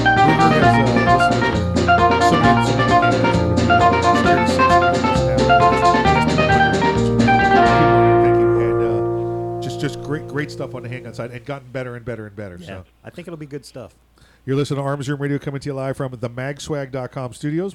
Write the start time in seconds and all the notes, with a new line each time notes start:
Already playing: A#1 D#3 G3 D#4
0.06 G5
0.16 G4, kick, snare, maracas
0.28 A#4, snare, high conga
0.38 G4, low conga, maracas
0.42 A#3
0.49 D#5, snare, low conga
0.53 maracas
0.60 A#1 F4, kick, snare, low conga
0.64 A#2, maracas
0.72 A#4, high conga
0.85 F3, snare, maracas
0.96 D5, snare
1.07 F4, kick, maracas
1.11 D4
1.20 F5
1.29 F3, snare, high conga, low conga, maracas
1.42 A#4, snare
1.53 F2, muted nylon-string guitar stroke, kick, maracas
1.74 F4, snare, high conga, maracas
1.88 F5
1.98 F4 A#4, kick, maracas
2.10 A#4, snare
2.19 D4 F4, low conga, maracas
2.32 D5, snare, high conga
2.40 A#1 A#2 F4, kick, low conga, maracas
2.44 snare
2.57 A#4
2.65 F3, snare, maracas
2.78 D5, snare
2.87 D4, kick, maracas
2.91 F4
3.01 F5, snare
3.09 F3, snare, high conga, low conga, maracas
3.23 A#4, snare
3.33 F2 D4, kick, maracas
3.57 F4, snare, high conga, maracas
3.70 F5, snare
3.79 F4 A#4, kick, snare, maracas
3.91 A#4, snare
4.02 D4 F4, low conga, maracas
4.13 D5, snare, high conga
4.24 F1 F3 F4, kick, snare, low conga, maracas
4.36 A4, high conga
4.48 C4, snare, maracas
4.59 C5, snare
4.70 F4, kick, maracas
4.74 F4
4.82 F5, snare
4.92 C4, snare, high conga, low conga, maracas
5.04 A4, snare
5.15 C2 F4, kick, maracas
5.36 A4, snare, high conga, maracas
5.50 F5
5.60 F4 A4, kick, snare, maracas
5.72 A4, snare
5.82 F4, low conga, maracas
5.93 A4, snare, high conga
6.05 D#2 D#3 G4, kick, snare, low conga, maracas
6.15 A#4, high conga
6.27 G3, snare, low conga, maracas
6.38 D#5, snare, maracas
6.49 A#3 G4, kick, maracas
6.60 G5, snare
6.72 G3, snare, high conga, low conga, maracas
6.82 A#4, snare
6.86 maracas
6.95 A#1 A#3, kick, maracas
7.18 D#4, snare, high conga, maracas
7.28 G5
7.33 maracas
7.39 G4, kick, snare
7.44 maracas
7.51 G4, snare, high conga
7.56 F4
7.62 A#1 A#2 F3 A#4, kick, crash, high conga, maracas
7.69 D4 F4 D5
7.73 A#4
8.56 A#4
8.61 D5